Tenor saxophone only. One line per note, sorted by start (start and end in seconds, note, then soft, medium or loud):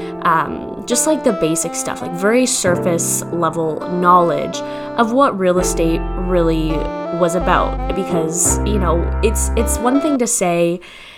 0.92 1.24 D4 medium
1.28 1.65 E4 loud
1.64 1.99 C4 medium
2.00 2.54 C4 medium
3.81 4.19 D4 medium
4.17 4.52 E4 loud
4.53 5.20 D4 medium
6.69 7.07 D4 medium
7.05 7.43 E4 loud
7.42 7.77 C4 medium
7.78 8.32 C4 medium
9.58 9.91 D4 medium
9.94 10.16 E4 loud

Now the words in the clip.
um, just like the basic stuff like very surface level knowledge of what real estate really was about. Because you know it's it's one thing to say